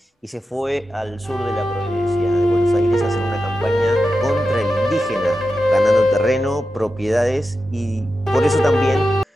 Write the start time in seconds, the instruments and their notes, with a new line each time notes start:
0.54 double bass G1
1.27 horsehead fiddle G4
1.80 horsehead fiddle G4
1.86 horsehead fiddle F4
2.93 horsehead fiddle A#4
3.01 horsehead fiddle G4
3.62 horsehead fiddle A#4
3.96 horsehead fiddle C5
4.04 horsehead fiddle D5
4.13 horsehead fiddle C5
4.21 horsehead fiddle D5
4.29 horsehead fiddle C5
4.37 horsehead fiddle D5
4.45 horsehead fiddle C5
4.53 horsehead fiddle D5
4.61 horsehead fiddle C5
4.70 horsehead fiddle D5
4.77 horsehead fiddle C5
4.85 horsehead fiddle D5
4.92 horsehead fiddle C5
5.01 horsehead fiddle D5
5.09 horsehead fiddle C5
5.16 horsehead fiddle D5
5.25 horsehead fiddle C5
5.33 horsehead fiddle D5
5.41 horsehead fiddle C5
5.50 horsehead fiddle D5
5.57 horsehead fiddle C5
6.65 double bass G1
8.27 horsehead fiddle G4
8.35 horsehead fiddle A#4
8.44 horsehead fiddle G4
8.52 horsehead fiddle A#4
8.59 horsehead fiddle G4
8.66 horsehead fiddle A#4
8.75 horsehead fiddle G4
8.94 horsehead fiddle G4